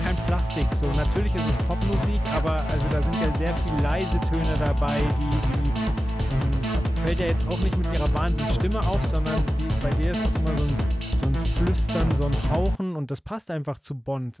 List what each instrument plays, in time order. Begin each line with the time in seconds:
Already playing: synth drone A2
0.06 analog synth bass A1, kick, open hi-hat
0.17 analog synth bass A1, acid bass A1, closed hi-hat
0.28 acid bass A2, kick, closed hi-hat
0.39 analog synth bass B1, closed hi-hat
0.50 open hi-hat
0.61 analog synth bass B1, closed hi-hat
0.72 kick, closed hi-hat
0.83 acid bass E3, closed hi-hat
0.94 analog synth bass A1, open hi-hat
1.05 acid bass A1, analog synth bass A1, closed hi-hat
1.16 acid bass A2, kick, closed hi-hat
1.27 analog synth bass B1, closed hi-hat
1.38 acid bass A3, open hi-hat
1.49 analog synth bass B1, acid bass A2, closed hi-hat
1.59 acid bass A2, kick, closed hi-hat
1.71 closed hi-hat
1.81 analog synth bass A1, acid bass A2, open hi-hat
1.93 analog synth bass A1, acid bass C3, closed hi-hat
2.03 acid bass A2, kick, closed hi-hat
2.14 analog synth bass A1, closed hi-hat
2.25 acid bass A3, open hi-hat
2.36 analog synth bass A1, acid bass A2, closed hi-hat
2.47 kick, closed hi-hat
2.58 closed hi-hat
2.69 analog synth bass E1, acid bass A2, kick, open hi-hat
2.80 analog synth bass E1, acid bass C3, closed hi-hat
2.91 acid bass A2, kick, closed hi-hat
3.02 analog synth bass B1, acid bass G2, closed hi-hat
3.13 acid bass A3, open hi-hat
3.24 analog synth bass B1, acid bass C3, closed hi-hat
3.35 kick, closed hi-hat
3.46 acid bass E3, closed hi-hat
3.57 analog synth bass A1, kick, open hi-hat
3.68 analog synth bass A1, acid bass A1, closed hi-hat
3.79 acid bass A2, kick, closed hi-hat
3.90 analog synth bass B1, closed hi-hat
4.00 open hi-hat
4.12 analog synth bass B1, closed hi-hat
4.22 kick, closed hi-hat
4.33 acid bass E3, closed hi-hat
4.44 analog synth bass A1, open hi-hat
4.55 analog synth bass A1, acid bass A1, closed hi-hat
4.66 acid bass A2, kick, closed hi-hat
4.77 analog synth bass A1, closed hi-hat
4.88 acid bass A3, open hi-hat
4.99 analog synth bass A1, acid bass A2, closed hi-hat
5.10 acid bass A2, kick, closed hi-hat
5.21 closed hi-hat
5.32 analog synth bass A1, acid bass A2, open hi-hat
5.43 analog synth bass A1, acid bass C3, closed hi-hat
5.54 acid bass A2, kick, closed hi-hat
5.65 analog synth bass A1, closed hi-hat
5.76 acid bass A3, open hi-hat
5.87 analog synth bass A1, acid bass A2, closed hi-hat
5.98 kick, closed hi-hat
6.09 closed hi-hat
6.19 analog synth bass E1, acid bass A2, kick, open hi-hat
6.30 analog synth bass E1, acid bass C3, closed hi-hat
6.41 acid bass A2, kick, closed hi-hat
6.52 analog synth bass B1, acid bass G2, closed hi-hat
6.63 acid bass A3, open hi-hat
6.74 analog synth bass B1, acid bass C3, closed hi-hat
6.85 kick, closed hi-hat
6.96 acid bass E3, closed hi-hat
7.07 analog synth bass A1, kick, open hi-hat
7.18 analog synth bass A1, acid bass A1, closed hi-hat
7.29 acid bass A2, kick, closed hi-hat
7.40 analog synth bass B1, closed hi-hat
7.51 open hi-hat
7.62 analog synth bass B1, closed hi-hat
7.73 kick, closed hi-hat
7.84 acid bass E3, closed hi-hat
7.95 analog synth bass B1, open hi-hat
8.06 acid bass A1, analog synth bass B1, closed hi-hat
8.16 acid bass A2, kick, closed hi-hat
8.28 analog synth bass A1, closed hi-hat
8.38 acid bass A3, open hi-hat
8.49 analog synth bass A1, acid bass A2, closed hi-hat
8.60 acid bass A2, synth drone A2, kick, closed hi-hat
8.71 closed hi-hat
8.82 analog synth bass A1, acid bass A2, open hi-hat
8.93 analog synth bass A1, acid bass C3, closed hi-hat
9.04 acid bass A2, kick, closed hi-hat
9.15 analog synth bass A1, closed hi-hat
9.26 acid bass A3, open hi-hat
9.37 analog synth bass A1, acid bass A2, closed hi-hat
9.48 kick, closed hi-hat
9.59 closed hi-hat
9.70 analog synth bass E1, acid bass A2, kick, open hi-hat
9.81 analog synth bass E1, acid bass C3, closed hi-hat
9.92 acid bass A2, kick, closed hi-hat
10.03 analog synth bass B1, acid bass G2, closed hi-hat
10.13 acid bass A3, open hi-hat
10.25 analog synth bass B1, acid bass C3, closed hi-hat
10.35 kick, closed hi-hat
10.47 acid bass E3, closed hi-hat
10.57 analog synth bass A1, kick, open hi-hat
10.68 analog synth bass A1, acid bass A1, closed hi-hat
10.79 acid bass A2, kick, closed hi-hat
10.90 analog synth bass B1, closed hi-hat
11.01 open hi-hat
11.12 analog synth bass B1, closed hi-hat
11.23 kick, closed hi-hat
11.34 acid bass E3, closed hi-hat
11.45 analog synth bass A1, open hi-hat
11.56 acid bass A1, analog synth bass A1, closed hi-hat
11.67 acid bass A2, kick, closed hi-hat
11.78 analog synth bass A1, closed hi-hat
11.89 acid bass A3, open hi-hat
12.00 analog synth bass A1, acid bass A2, closed hi-hat
12.11 acid bass A2, kick, closed hi-hat
12.22 closed hi-hat
12.32 analog synth bass A1, acid bass A2, open hi-hat
12.44 analog synth bass A1, acid bass C3, closed hi-hat
12.54 acid bass A2, kick, closed hi-hat
12.66 analog synth bass A1, closed hi-hat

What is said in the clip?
kein Plastik. So, natürlich ist es Popmusik, aber also da sind ja sehr viel leise Töne dabei, die, die ähm, fällt ja jetzt auch nicht mit ihrer Wahnsinnsstimme auf, sondern die, bei der ist das immer so ein, so ein Flüstern, so ein Hauchen und das passt einfach zu Bond.